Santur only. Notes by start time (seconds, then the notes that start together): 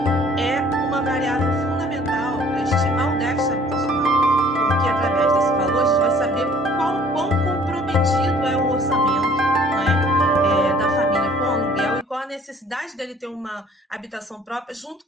Already playing: G5 A5
0.06 E5
0.73 A5
1.06 G5
1.34 G5
1.41 E5
2.08 A5
2.33 A5
2.40 G5
2.67 G5
2.72 E5
3.72 E6
3.84 E6
3.89 D6
4.05 C6
4.23 D6
4.38 E6
4.55 E5
4.70 G5
4.86 E5
5.03 D5
5.19 C5
5.68 D5
6.01 E5
6.07 E5
6.14 E5
6.20 E5
6.27 E5
6.33 E5
6.39 E5
6.47 E5
6.52 E5
6.65 G5
7.31 E5
7.88 G5
7.95 E5
8.92 C6
9.08 E6
9.23 C6
9.39 G5
9.55 A5
9.72 E5
9.86 G5
10.02 C5
10.20 D5
10.35 C5
10.83 D5
11.15 E5
11.79 G5